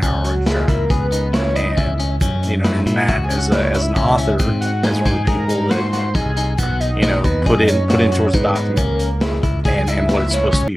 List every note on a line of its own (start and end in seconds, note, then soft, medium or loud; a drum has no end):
0.03 0.64 C#2 medium
0.03 0.34 C#4 medium
0.03 kick loud
0.03 closed hi-hat medium
0.03 shaker soft
0.24 0.44 F#4 medium
0.24 closed hi-hat medium
0.24 shaker soft
0.46 0.62 E4 medium
0.46 0.70 G#4 medium
0.46 snare loud
0.46 closed hi-hat medium
0.68 0.88 C#2 loud
0.68 0.84 E4 medium
0.68 0.91 A#4 medium
0.68 kick medium
0.68 closed hi-hat medium
0.68 shaker soft
0.90 1.73 C#2 medium
0.90 1.06 G#4 medium
0.90 1.35 B4 medium
0.90 kick medium
0.90 closed hi-hat medium
1.12 1.28 D#4 medium
1.12 closed hi-hat medium
1.12 shaker soft
1.33 1.49 E4 medium
1.33 1.57 C#5 medium
1.33 snare loud
1.33 closed hi-hat medium
1.33 shaker soft
1.55 1.71 E4 medium
1.55 1.78 D#5 medium
1.55 closed hi-hat medium
1.55 shaker soft
1.77 2.18 C#2 medium
1.77 1.93 C#4 medium
1.77 1.99 E5 medium
1.77 kick loud
1.77 closed hi-hat medium
2.00 2.15 C#4 medium
2.00 closed hi-hat medium
2.21 2.83 F#2 medium
2.21 2.52 C#4 medium
2.21 kick loud
2.21 closed hi-hat medium
2.21 shaker medium
2.43 closed hi-hat medium
2.43 shaker soft
2.64 2.80 E4 medium
2.64 snare medium
2.64 closed hi-hat medium
2.64 shaker soft
2.86 3.10 A#2 medium
2.86 3.02 E4 medium
2.86 closed hi-hat medium
2.86 shaker soft
3.08 3.92 C#2 medium
3.08 3.24 F#4 medium
3.08 3.15 E5 medium
3.08 kick medium
3.08 closed hi-hat medium
3.23 3.39 G#5 medium
3.30 3.46 C#4 medium
3.30 closed hi-hat medium
3.30 shaker soft
3.37 3.54 F#5 medium
3.52 3.68 E4 medium
3.52 3.83 C#5 medium
3.52 snare medium
3.52 closed hi-hat medium
3.74 3.90 E4 medium
3.74 closed hi-hat medium
3.74 shaker soft
3.81 4.47 E5 loud
3.95 4.37 C#2 medium
3.95 4.12 C#4 medium
3.95 kick loud
3.95 closed hi-hat medium
3.95 shaker soft
4.18 4.34 C#4 medium
4.18 closed hi-hat medium
4.18 shaker soft
4.39 5.01 G#2 medium
4.39 4.71 C4 medium
4.39 kick loud
4.39 closed hi-hat medium
4.39 shaker soft
4.61 4.85 F#5 medium
4.61 closed hi-hat medium
4.61 shaker soft
4.83 4.99 D#4 medium
4.83 5.28 G#5 loud
4.83 snare loud
4.83 closed hi-hat medium
5.06 5.26 G#2 medium
5.06 5.21 D#4 medium
5.06 kick medium
5.06 closed hi-hat medium
5.06 shaker soft
5.27 6.16 G#2 medium
5.27 5.43 G#4 medium
5.27 5.71 A#5 loud
5.27 kick loud
5.27 closed hi-hat medium
5.49 5.66 D#4 medium
5.49 closed hi-hat medium
5.49 shaker soft
5.70 5.87 F#4 medium
5.70 6.16 C6 loud
5.70 snare loud
5.70 closed hi-hat medium
5.70 shaker soft
5.93 6.09 F#4 medium
5.93 snare soft
5.93 closed hi-hat medium
5.93 shaker soft
6.14 6.55 C2 medium
6.14 6.31 D#4 medium
6.14 6.58 G#5 loud
6.14 kick loud
6.14 closed hi-hat medium
6.37 6.53 D#4 medium
6.37 closed hi-hat medium
6.58 7.20 B1 medium
6.58 6.90 B3 medium
6.58 6.82 F#5 loud
6.58 kick loud
6.58 closed hi-hat medium
6.58 shaker medium
6.80 7.25 D#5 loud
6.80 closed hi-hat medium
6.80 shaker soft
7.03 7.18 D#4 medium
7.03 snare loud
7.03 closed hi-hat medium
7.24 7.46 D#2 medium
7.24 7.40 D#4 medium
7.24 7.47 B4 medium
7.24 kick medium
7.24 closed hi-hat medium
7.24 shaker soft
7.46 8.30 F#2 medium
7.46 7.62 G#4 medium
7.46 7.70 D#5 loud
7.46 kick loud
7.46 closed hi-hat medium
7.68 7.84 D#4 medium
7.68 8.36 C#5 loud
7.68 closed hi-hat medium
7.68 shaker soft
7.90 8.06 F#4 medium
7.90 snare loud
7.90 closed hi-hat medium
7.90 shaker soft
8.12 8.28 F#4 medium
8.12 closed hi-hat medium
8.12 shaker soft
8.33 8.74 G#2 medium
8.33 8.50 D#4 medium
8.33 8.79 B4 medium
8.33 kick loud
8.33 closed hi-hat medium
8.55 8.71 D#4 medium
8.55 closed hi-hat medium
8.77 9.39 C#2 medium
8.77 9.09 C#4 medium
8.77 9.23 A#4 loud
8.77 kick loud
8.77 closed hi-hat medium
8.77 shaker medium
8.99 closed hi-hat medium
8.99 shaker soft
9.21 9.37 E4 medium
9.21 9.44 G#4 medium
9.21 snare loud
9.21 closed hi-hat medium
9.43 9.64 C#2 loud
9.43 9.59 E4 medium
9.43 kick medium
9.43 closed hi-hat medium
9.43 shaker soft
9.65 10.49 C#2 medium
9.65 9.81 G#4 medium
9.65 9.89 G#5 loud
9.65 kick loud
9.65 closed hi-hat medium
9.87 10.03 D#4 medium
9.87 10.09 E5 loud
9.87 closed hi-hat medium
9.87 shaker soft
10.09 10.25 E4 medium
10.09 10.30 E5 loud
10.09 snare loud
10.09 closed hi-hat medium
10.09 shaker soft
10.31 10.47 E4 medium
10.31 10.68 C#5 loud
10.31 snare soft
10.31 closed hi-hat medium
10.31 shaker soft
10.53 10.68 C#2 medium
10.53 10.68 C#4 medium
10.53 kick loud
10.53 closed hi-hat medium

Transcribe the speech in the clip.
how hard you try. And you know, and then Matt as a as an author, as one of the people that you know put in put in towards the document and and what it's supposed to be